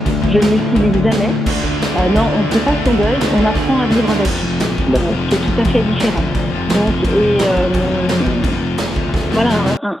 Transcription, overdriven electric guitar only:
X:1
M:4/4
L:1/8
Q:1/4=172
K:F
V:1 name="Overdriven electric guitar" clef=bass
[D,A,] [D,A,] [D,A,] [D,A,] [D,A,] [D,A,] [D,A,] [D,A,] | [D,A,D] [D,A,D] [D,A,D] [D,A,D] [D,A,D] [D,A,D] [D,A,D] [D,A,D] | [D,A,D] [D,A,D] [D,A,D] [D,A,D] [D,A,D] [D,A,D] [D,A,D] [D,A,D] | [F,,C,F,]4- [F,,C,F,] [F,,C,F,] [F,,C,F,]2 |
[F,,C,F,]4- [F,,C,F,] [F,,C,F,] [F,,C,F,]2 | [F,,C,F,]4- [F,,C,F,] [F,,C,F,] [F,,C,F,]2 | [F,,C,F,]4- [F,,C,F,] [F,,C,F,] [F,,C,F,]2 |]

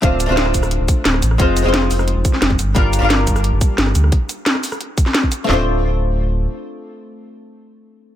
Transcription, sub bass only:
X:1
M:4/4
L:1/16
Q:1/4=176
K:Dphr
V:1 name="Sub bass" clef=bass
D,,,3 D,,,3 D,,,3 D,,, z2 D,,,2 A,,,2 | F,,,3 F,,,3 F,,,3 F,,, z2 F,,,2 G,,,2 | G,,,3 G,,,3 G,,,3 G,,, z2 G,,,2 D,,2 | z16 |
D,,,12 z4 | z16 |]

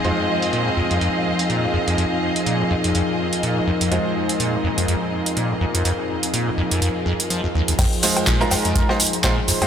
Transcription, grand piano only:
X:1
M:4/4
L:1/16
Q:"Swing 16ths" 1/4=124
K:Fm
V:1 name="Grand piano"
[A,EFc]16- | [A,EFc]16 | [A,EFc]16- | [A,EFc]16 |
z2 [A,EFc]3 [A,EFB]4 [A,EFc] z2 [A,EFc] z2 [A,EFc] |]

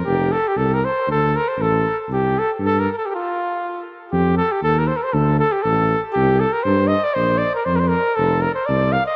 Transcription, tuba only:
X:1
M:2/4
L:1/8
Q:"Swing 16ths" 1/4=118
K:Fmix
V:1 name="Tuba" clef=bass
F,,,2 C,,2 | D,,2 A,,,2 | C,,2 G,,2 | z4 |
F,,2 E,,2 | D,,2 A,,,2 | C,,2 G,,2 | B,,,2 F,,2 |
F,,,2 C,,2 |]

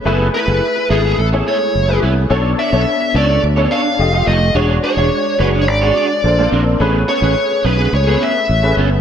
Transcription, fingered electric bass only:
X:1
M:4/4
L:1/16
Q:1/4=107
K:A
V:1 name="Fingered electric bass" clef=bass
F,,,2 z F,,, z2 G,,,2 A,,,2 z2 F,,,2 =C,,2 | B,,,2 z B,,, z2 C,,2 D,,2 z2 =F,,,2 F,,,2 | E,,,2 z E,,, z2 F,,,2 G,,,2 z2 _B,,,2 B,,,2 | A,,,2 z A,,, z2 B,,,2 C,,2 z2 A,,,2 =G,,,2 |]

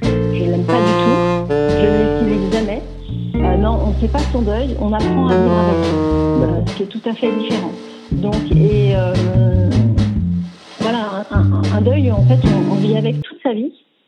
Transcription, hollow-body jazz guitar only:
X:1
M:4/4
L:1/8
Q:"Swing" 1/4=72
K:Bb
V:1 name="Hollow-body jazz guitar"
[B,DAc]4- [B,DAc] [DAc]3 | [B,EG]4 [F,A,E_G]4 | z [B,DAc]3 z4 | z6 [G,=B,F_A] z |]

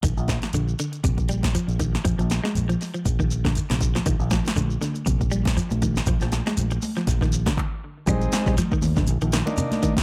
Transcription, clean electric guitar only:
X:1
M:4/4
L:1/16
Q:"Swing 16ths" 1/4=119
K:Bbmix
V:1 name="Clean electric guitar" clef=bass
E,2 F,2 D,2 D,2 C,2 G,2 F,2 E,2 | F, F,2 A,2 F,2 F,2 E,2 D,2 C,2 F, | E,2 F,2 D,2 D,2 C,2 G,2 F,2 E,2 | F, F,2 A,2 z2 F,2 E,2 D,2 z3 |
G,2 A, G, F, E,2 D,2 E, E,2 C,2 E,2 |]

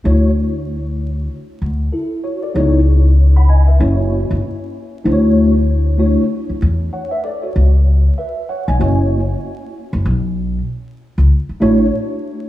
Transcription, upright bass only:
X:1
M:4/4
L:1/16
Q:"Swing 16ths" 1/4=96
K:D
V:1 name="Upright bass" clef=bass
D,,8 z2 D,,2 z4 | C,,8 F,,,3 G,,, z4 | D,,6- D,, z3 E,,2 z4 | C,,4 z3 B,,, F,,,4 z3 F,,, |
B,,,4 z3 C,, z2 A,,,2 z4 |]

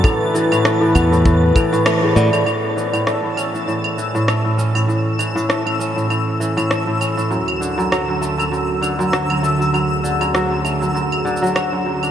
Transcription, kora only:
X:1
M:4/4
L:1/16
Q:"Swing 16ths" 1/4=99
K:A
V:1 name="Kora" clef=bass
A,,2 E, A,, A, A,, B, A,, A,,2 E, A,, A, A,, B, A,, | A,,2 E, A,, A, A,, C A,, A,,2 E, A,, A, A,, C A,, | A,,2 E, A,, A, A,, C A,, A,,2 E, A,, A, A,, C A,, | F,,2 D, F,, F, F,, A, F,, F,,2 D, F,, F, F,, A, F,, |
F,,2 D, F,, F, F,, A, F,, F,, z D, F, F F,, F,, D |]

